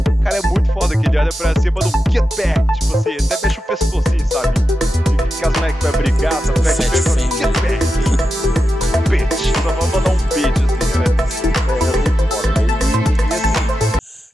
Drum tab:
HH |----o-------o-------o-------o---|----o-------o-----o-o-------o---|x-x-o-x-x-x-o-x-x-x-oxx-x-x-o-x-|x-x-o-x-x-x-o-x-x-x-oxx-x-x-o-x-|
CP |--------------------------------|--------------------------------|------------------------x-------|------------------------x-------|
SD |--------------------------------|--------------------------------|r-----r-----r-----r-----r-----r-|----r-----r-----r-----r-----r---|
BD |o-------o-------o-------o-------|o-------o-----------------------|o-------o-------o-------o-------|o-------o-------o-------o-------|

HH |x-x-o-x-x-x-o-x-x-x-oxx-x-x-o-x-|x-x-o-x-x-x-o-x-x-x-oxx-x-x-o-x-|x-x-o-x-x-x-o-x-x-x-oxx-x-x-o-x-|
CP |------------------------x-------|------------------------x-------|------------------------x-------|
SD |--r-----r-----r-----r-----r-----|r-----r-----r-----r-----r-----r-|r-----r-----r-----r-----r-----r-|
BD |o-------o-------o-------o-------|o-------o-------o-------o-------|o-------o-------o-------o-------|